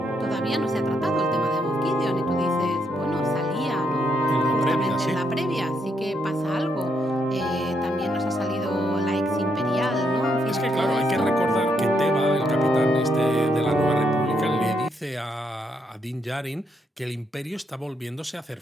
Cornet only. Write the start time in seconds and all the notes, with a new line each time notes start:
1.01 D#5
1.63 C5
2.26 C5
2.89 B4
3.54 C5
6.13 C5
6.45 D5
6.77 D#5
7.08 G5
7.40 G#5
7.71 G#5
8.02 F5
8.34 D#5
8.65 B4
8.97 D5
9.28 D5
9.91 D#5
10.23 F5
10.53 G5
10.85 G5
11.17 D5
11.78 D5
12.40 D#5
13.64 D5
14.27 C5